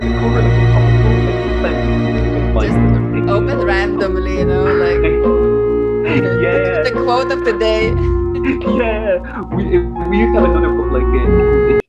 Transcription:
Already playing: double bass section A#1, synth drone A#1, cello section A#2, viola section A#3 F#4, violin section D#5 A#6 B6
2.67 double bass section A#1, synth drone A#1, cello section A#2
3.10 clarinet F4, harp F6
3.52 viola section A#3, violin section C5 C#5
3.95 clarinet F#4
4.37 double bass section F1, cello section F2, clarinet G#4
5.24 viola section A#3, violin section C5 C#5
6.09 double bass section A#1, synth drone A#1, cello section A#2, clarinet A#4
6.94 viola section A#3, clarinet F4, violin section C5 C#5
7.81 double bass section F1, cello section F2
8.66 viola section A#3, violin section C5 C#5
9.52 synth drone A#1, double bass section A#1, cello section A#2
9.95 clarinet F4, harp G#5
10.39 viola section A#3, violin section C5 C#5
10.83 clarinet F#4
11.24 double bass section F1, cello section F2, clarinet G#4

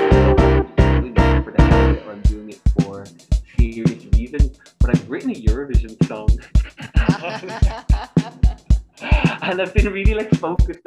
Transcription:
Already playing: tonewheel organ G4
0.00 overdriven electric guitar D4 E4 A#4
0.11 fingered electric bass C2, clav C3 G3, overdriven electric guitar D4 E4 C5, tenor saxophone A#4, kick, snare, crash
0.38 fingered electric bass C2, clav A#3 D4 E4, overdriven electric guitar D4 E4 A#4, tenor saxophone A#4, kick, snare
0.78 fingered electric bass C2, clav C3 G3, overdriven electric guitar D4 E4 A#4, tenor saxophone A#4, kick, snare
1.16 fingered electric bass C2, clav A#3 D4 E4, overdriven electric guitar D4 E4 A#4, tenor saxophone A#4, kick, snare
1.58 fingered electric bass C2, clav A#3 D4 E4, overdriven electric guitar D4 E4 A#4, tenor saxophone A#4, kick, snare
1.70 fingered electric bass C2, clav A#3 D4 E4, overdriven electric guitar D4 E4 A#4, tenor saxophone A#4, kick, snare, crash
2.25 kick, closed hi-hat
2.52 closed hi-hat
2.66 kick, closed hi-hat
2.79 snare
2.93 closed hi-hat
3.05 closed hi-hat
3.19 closed hi-hat
3.32 kick, closed hi-hat
3.58 kick, closed hi-hat
3.72 closed hi-hat
3.85 snare
4.00 closed hi-hat
4.13 kick, closed hi-hat
4.26 closed hi-hat
4.39 kick, closed hi-hat
4.54 closed hi-hat
4.66 closed hi-hat
4.80 kick, closed hi-hat
4.93 snare
5.20 closed hi-hat
5.35 closed hi-hat
5.47 kick, snare, closed hi-hat
5.74 kick, closed hi-hat
5.89 closed hi-hat
6.01 snare
6.15 closed hi-hat
6.28 kick, closed hi-hat
6.42 closed hi-hat
6.55 kick, closed hi-hat
6.70 closed hi-hat
6.82 closed hi-hat
6.96 kick, closed hi-hat
7.09 snare
7.36 closed hi-hat
7.50 closed hi-hat
7.62 kick, snare, closed hi-hat
7.78 closed hi-hat
7.89 kick, closed hi-hat
8.04 closed hi-hat
8.17 snare
8.31 closed hi-hat
8.43 kick, closed hi-hat
8.58 closed hi-hat
8.70 kick, closed hi-hat
8.97 closed hi-hat
9.12 kick, closed hi-hat
9.24 snare
9.39 closed hi-hat
9.52 closed hi-hat
9.66 closed hi-hat
9.78 kick, closed hi-hat
10.05 kick, closed hi-hat
10.20 closed hi-hat
10.32 snare
10.59 kick, closed hi-hat

